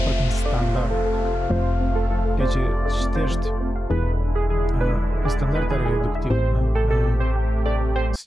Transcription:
Already playing: fm bass F1, supersaw synth C3 A3 F4, violin E5, downlifter
0.00 synth arpeggio sound C4, digital synth lead C5
0.16 synth arpeggio sound F5
0.30 violin F5
0.45 synth arpeggio sound A4, digital synth lead D5
0.61 synth arpeggio sound C4
0.75 digital synth lead C5, synth arpeggio sound F5
0.90 synth arpeggio sound F3, digital synth lead A4, violin F5
1.06 synth arpeggio sound A4
1.20 synth arpeggio sound C4
1.36 synth arpeggio sound F5
1.49 fm bass F1, synth arpeggio sound F3, synth pluck A3 C4 F4 C5, digital synth lead C5
1.80 synth arpeggio sound C4
1.95 digital synth lead A4, synth arpeggio sound F5
2.10 synth arpeggio sound F3, digital synth lead A4
2.25 synth arpeggio sound A4
2.40 synth arpeggio sound C4, digital synth lead C5, violin D5
2.55 synth arpeggio sound F5
2.85 synth arpeggio sound A4, digital synth lead D5
3.00 synth arpeggio sound C4
3.15 digital synth lead C5, synth arpeggio sound F5
3.30 synth arpeggio sound F3
3.45 synth arpeggio sound A4
3.60 synth arpeggio sound C4
3.75 synth arpeggio sound F5
3.89 fm bass E1, supersaw synth D3 G#3 E4, synth arpeggio sound E3, synth pluck B3 D4 E4 G#4, digital synth lead B4
4.20 synth arpeggio sound D4
4.35 digital synth lead G#4, synth arpeggio sound E5
4.50 synth arpeggio sound E3, digital synth lead G#4
4.65 synth arpeggio sound G#4
4.80 synth arpeggio sound D4, digital synth lead B4
4.95 synth arpeggio sound E5
5.25 synth arpeggio sound G#4, digital synth lead D5
5.40 synth arpeggio sound D4
5.55 digital synth lead B4, synth arpeggio sound E5
5.70 synth arpeggio sound E3, digital synth lead G#4
5.85 synth arpeggio sound G#4
6.00 synth arpeggio sound D4
6.15 synth arpeggio sound E5
6.30 fm bass A1, supersaw synth C3 A3 G4, synth arpeggio sound G3, synth pluck A3 C4 E4 G4, digital synth lead C5
6.60 synth arpeggio sound C4
6.75 digital synth lead A4, synth arpeggio sound G5
6.90 synth arpeggio sound G3, digital synth lead A4
7.05 synth arpeggio sound A4
7.20 synth arpeggio sound C4, digital synth lead C5
7.36 synth arpeggio sound G5
7.65 synth arpeggio sound A4, digital synth lead D5
7.80 synth arpeggio sound C4
7.95 digital synth lead C5, synth arpeggio sound G5
8.10 synth arpeggio sound G3

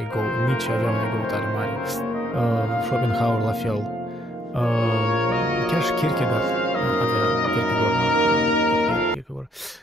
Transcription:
0.11 bass trombone F1, trombone F3, french horn A3, flugelhorn C4, trumpet C5
0.48 flugelhorn A#3, trumpet A#4
0.66 flugelhorn C4, trumpet C5
0.84 trombone D#3, flugelhorn C#4, trumpet C#5
1.04 flugelhorn A#3, trumpet A#4
1.21 flugelhorn C4, trumpet C5
1.56 bass trombone F#1, trombone C#3, french horn A#3, flugelhorn A#3, trumpet A#4
1.77 flugelhorn C4, trumpet C5
1.95 flugelhorn C#4, trumpet C#5
2.13 flugelhorn D#4, trumpet D#5
2.31 bass trombone F1, trombone C#3, french horn A#3, flugelhorn F4, trumpet F5
3.08 trombone C3
3.46 trombone C#3
3.83 trombone F3, french horn A3
4.22 trombone D#3
4.59 bass trombone A#1, trombone F3, french horn F4, flugelhorn A#4, trumpet C#5
5.32 trombone F#3, trumpet D#5
5.68 trumpet C#5
6.02 bass trombone G#1, trombone G#3, french horn C4, flugelhorn C5, trumpet F5
6.40 french horn C#4
6.75 bass trombone F#2, trombone A#3, french horn D#4, flugelhorn A#4, trumpet D#5
7.46 trombone A#3, french horn D#4, trumpet A#4, flugelhorn A#4
8.18 bass trombone D#2
8.89 bass trombone F2, trombone C4, french horn F4, flugelhorn A4, trumpet F5

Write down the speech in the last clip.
ego, Nietzsche avea un ego tare mare. Uh, Schopenhauer la fel. Uh, chiar și Kierkegaard avea, Kierkegaard, mă rog, Kierkegaard, Kierkegaard,